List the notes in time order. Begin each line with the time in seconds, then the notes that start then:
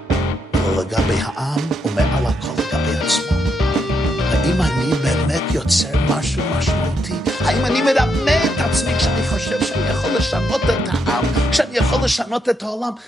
0.10 F1 G3 A3 D#4 G4 C5, kick, snare
0.54 F1 G3 A3 D#4 G4 C5, kick, snare
0.97 F1 G3 A3 D#4 G4 C5, kick, snare, crash
1.56 snare
1.71 snare
1.85 snare
1.99 C2 D#3 A#3 D4 D#4 G4 D5, kick, crash, muted conga
2.15 snare
2.29 C3, kick, closed hi-hat, high conga
2.43 D#3 A#3 D4, muted fingered electric bass stroke, snare, closed hi-hat
2.58 C5, muted fingered electric bass stroke, snare, closed hi-hat, muted conga
2.72 D#2 D#3 A#3 D4 D#4 G4 D5, muted conga
2.86 open hi-hat, low conga
3.01 C3 A#3 D#4 G4 A#4 D5, snare
3.16 closed hi-hat, muted conga
3.31 F2 D#3 A#3 D4, kick, muted conga
3.45 kick, snare, closed hi-hat, high conga
3.60 C2 C3 A#3 D#4 G4 D5, kick
3.74 C3, snare, closed hi-hat, high conga
3.89 C2 A#3 D#4 G4 D5, high conga, low conga
4.04 D#3 A#3 D4, kick, snare, open hi-hat, low conga
4.19 B1 A#3 D4 D#4 G4 C5 D5, closed hi-hat
4.33 C2 D#3 A#3 D4 D#4 G4 D#5, kick, closed hi-hat, muted conga
4.50 snare, muted conga
4.62 C3 A#4, kick, closed hi-hat, high conga
4.76 D#3 A#3 D4, muted fingered electric bass stroke, snare, closed hi-hat
4.91 muted fingered electric bass stroke, snare, closed hi-hat
5.06 D#2 D#3 A#3 D4 D#4 G4 D5, muted conga
5.20 closed hi-hat, low conga
5.35 C3 A#3 D#4 G4 D5, snare
5.50 kick, closed hi-hat, muted conga
5.65 F2 D#3 A#3 D4, muted conga
5.79 snare, closed hi-hat, high conga
5.94 C2 C3 A#3 D#4 G4 D5, kick
6.07 C3, muted fingered electric bass stroke, snare, closed hi-hat, muted conga, high conga
6.23 C2, muted conga, high conga, low conga
6.37 D#3 A#3 D4 D#4 G4 D5, snare, open hi-hat, low conga
6.52 E1 A#3 D4, closed hi-hat
6.67 F1 G3 A3 C4 D#4 G4 A4 D#5, kick, closed hi-hat
6.83 snare, muted conga
6.97 F3, kick, closed hi-hat, high conga
7.11 G3 A3 D#4, muted fingered electric bass stroke, snare, closed hi-hat
7.26 C5, muted fingered electric bass stroke, snare, closed hi-hat, muted conga
7.40 G1 G3 A3 C4 D#4 G4 A4 D#5, muted conga
7.55 closed hi-hat, low conga
7.69 F3 C4 G4 A4 D#5, snare
7.85 closed hi-hat
7.99 A1 G3 A3 D#4, kick
8.14 kick, snare, closed hi-hat, high conga
8.25 F1 F3 G4 A4 D#5, kick
8.30 C4 G4
8.42 F3 C5, muted fingered electric bass stroke, snare, closed hi-hat, muted conga, high conga
8.57 F1 C4 G4 A4 D#5, high conga, low conga
8.71 G3 A3 D#4, kick, snare, open hi-hat, low conga
8.86 E1 A3 C4 D#4 G4 A4 C5 D#5, closed hi-hat
9.01 F1 G3 A3 C4 D#4 G4 A4 F5, kick, closed hi-hat, muted conga
9.17 snare, muted conga
9.31 F3, kick, closed hi-hat, high conga
9.45 G3 A3 D#4, muted fingered electric bass stroke, closed hi-hat
9.60 muted fingered electric bass stroke, snare, closed hi-hat, muted conga
9.74 G1 G3 A3 C4 D#4 G4 A4 D#5, muted conga
9.89 closed hi-hat, low conga
10.04 F3 C4 G4 A4 D#5, snare
10.19 kick, closed hi-hat, muted conga
10.33 A1 G3 A3 D#4, muted conga
10.49 snare, closed hi-hat, high conga
10.62 F1 F3 C4 G4 A4 D#5, kick
10.77 F3, muted conga, high conga
10.91 F1, snare, muted conga, high conga, low conga
11.06 G3 A3 C4 D#4 G4 A4 D#5, snare, low conga
11.21 B1 A3 D#4, snare
11.35 C2 D#3 A#3 D4 D#4 G4 D5, kick, snare, high conga
11.80 C2 D#3 A#3 D4 D#4 G4 D5, kick, crash, high conga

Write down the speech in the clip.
אלא לגבי העם ומעל הכל לגבי עצמו. האם אני באמת יוצר משהו משמעותי? האם אני מרמה את עצמי כשאני חושב שאני יכול לשנות את העם, שאני יכול לשנות את העולם?